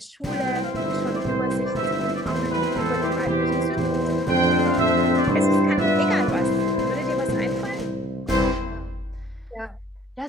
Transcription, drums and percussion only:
0.24 concert bass drum, snare, crash
0.74 concert bass drum, snare
1.25 concert bass drum
1.50 snare
1.75 concert bass drum, snare
2.26 concert bass drum, snare
2.76 concert bass drum, snare
3.26 concert bass drum
3.51 snare
3.77 concert bass drum, snare
4.27 concert bass drum, snare, crash
4.77 concert bass drum, snare
5.27 concert bass drum
5.52 snare
5.78 concert bass drum, snare
6.27 concert bass drum, snare
6.78 concert bass drum, snare
7.28 concert bass drum, snare
7.79 concert bass drum, snare
8.29 concert bass drum, snare, crash

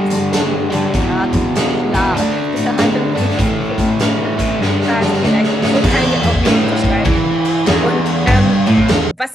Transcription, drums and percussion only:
0.10 closed hi-hat
0.33 snare, closed hi-hat
0.72 closed hi-hat
0.94 kick, closed hi-hat
1.33 kick, closed hi-hat
1.56 snare, closed hi-hat
1.94 kick, closed hi-hat
2.17 closed hi-hat
2.56 closed hi-hat
2.78 snare, closed hi-hat
3.17 closed hi-hat
3.29 snare
3.39 kick, closed hi-hat
3.78 kick, closed hi-hat
4.00 snare, closed hi-hat
4.39 kick, closed hi-hat
4.62 snare
4.81 snare
5.01 snare
5.12 snare
5.23 snare
5.43 snare
5.62 snare
5.74 snare
5.84 kick, crash
6.23 crash
6.34 kick
6.45 snare, crash
6.84 kick, crash
7.05 kick, crash
7.45 crash
7.66 snare, crash
8.06 crash
8.27 kick, crash
8.66 crash
8.77 kick
8.88 snare, crash

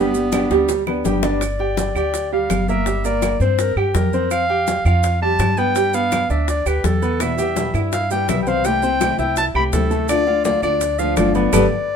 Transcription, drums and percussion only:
0.14 high bongo, high conga, maracas
0.32 high bongo, high conga, claves, maracas
0.51 high bongo, high conga, maracas
0.69 high bongo, high conga, maracas
0.87 low bongo, high conga, claves
1.05 low bongo, high conga, maracas
1.23 low bongo, maracas
1.41 high bongo, high conga, claves, maracas
1.59 high bongo, high conga
1.77 high bongo, high conga, maracas
1.95 high bongo, high conga, claves, maracas
2.14 high bongo, high conga, maracas
2.32 high conga
2.50 high bongo, low bongo, high conga, claves, maracas
2.68 high bongo, high conga, maracas
2.86 high bongo, high conga, maracas
3.04 high bongo, high conga, maracas
3.22 high bongo, high conga, claves, maracas
3.40 high bongo, high conga, maracas
3.59 high bongo, high conga, maracas
3.77 high conga, claves
3.95 high bongo, low bongo, high conga, maracas
4.13 high bongo, high conga, maracas
4.31 high bongo, high conga, claves, maracas
4.50 high bongo, high conga
4.67 high bongo, high conga, maracas
4.86 high bongo, high conga, claves, maracas
5.03 high bongo, high conga, maracas
5.22 high conga
5.39 high bongo, low bongo, high conga, claves, maracas
5.57 high bongo, maracas
5.75 high bongo, high conga, maracas
5.93 high bongo, high conga, maracas
6.12 high bongo, high conga, claves, maracas
6.30 high bongo, high conga, maracas
6.48 high bongo, high conga, maracas
6.66 high conga, claves, maracas
6.84 high bongo, low bongo, high conga, maracas
7.02 high bongo, high conga, maracas
7.20 high bongo, high conga, claves, maracas
7.38 high bongo, high conga, maracas
7.56 high bongo, high conga, maracas
7.74 high bongo, high conga, claves, maracas
7.92 high bongo, high conga, maracas
8.11 high conga, maracas
8.29 high bongo, low bongo, high conga, claves, maracas
8.47 high bongo, maracas
8.65 high bongo, high conga, maracas
8.82 high bongo, high conga, maracas
9.01 high bongo, high conga, claves, maracas
9.19 high bongo, high conga, maracas
9.36 high bongo, high conga, maracas
9.55 high conga, claves
9.73 high bongo, low bongo, high conga, maracas
9.91 high bongo, high conga, maracas
10.08 high bongo, high conga, claves, maracas
10.27 high bongo, high conga
10.45 high bongo, high conga, maracas
10.63 high bongo, claves, maracas
10.81 high bongo, high conga, maracas
10.99 high conga, maracas
11.17 high bongo, low bongo, high conga, claves, maracas
11.35 high bongo, high conga, maracas
11.53 low bongo, high conga, claves, maracas

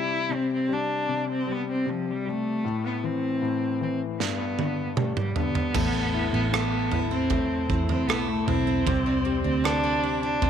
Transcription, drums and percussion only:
4.20 snare
4.59 high tom
4.97 mid tom
5.17 mid tom
5.36 floor tom
5.55 floor tom
5.75 kick, floor tom, crash
6.54 cross-stick
6.92 floor tom
7.30 kick, floor tom
7.70 kick
7.89 floor tom
8.10 cross-stick
8.48 floor tom
8.87 kick, floor tom
9.65 cross-stick
10.42 kick, floor tom

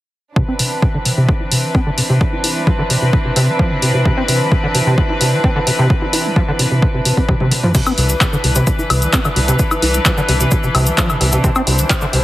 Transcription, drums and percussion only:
0.36 kick
0.59 open hi-hat
0.82 kick
1.05 open hi-hat
1.29 kick
1.52 open hi-hat
1.75 kick
1.98 open hi-hat
2.21 kick
2.44 open hi-hat
2.67 kick
2.90 open hi-hat
3.13 kick
3.36 open hi-hat
3.59 kick
3.82 open hi-hat
4.05 kick
4.28 open hi-hat
4.52 kick
4.75 open hi-hat
4.98 kick
5.21 open hi-hat
5.44 kick
5.67 open hi-hat
5.90 kick
6.13 open hi-hat
6.36 kick
6.59 open hi-hat
6.82 kick
7.05 open hi-hat
7.17 kick
7.28 kick, high tom
7.40 high tom
7.51 open hi-hat, mid tom
7.63 mid tom
7.75 kick, closed hi-hat, crash, cabasa
7.86 cabasa, high woodblock
7.98 open hi-hat
8.09 closed hi-hat, cabasa
8.21 kick, clap, closed hi-hat, cabasa
8.33 cabasa
8.44 open hi-hat
8.55 closed hi-hat, cabasa
8.67 kick, closed hi-hat, cabasa
8.79 cabasa
8.90 open hi-hat, high woodblock
9.02 closed hi-hat, cabasa
9.13 kick, clap, closed hi-hat, cabasa
9.25 cabasa, high woodblock
9.36 open hi-hat
9.48 closed hi-hat, cabasa
9.59 kick, closed hi-hat, cabasa
9.71 cabasa, high woodblock
9.82 open hi-hat
9.94 closed hi-hat, cabasa
10.05 kick, clap, closed hi-hat, cabasa
10.18 cabasa
10.29 open hi-hat
10.40 closed hi-hat, cabasa
10.51 kick, closed hi-hat, cabasa
10.63 cabasa
10.75 open hi-hat, high woodblock
10.87 closed hi-hat, cabasa
10.98 kick, clap, closed hi-hat, cabasa
11.10 cabasa, high woodblock
11.21 open hi-hat
11.32 closed hi-hat, cabasa
11.44 kick, closed hi-hat, cabasa
11.55 cabasa, high woodblock
11.67 open hi-hat
11.79 closed hi-hat, cabasa
11.90 kick, clap, closed hi-hat, cabasa
12.01 cabasa
12.13 open hi-hat

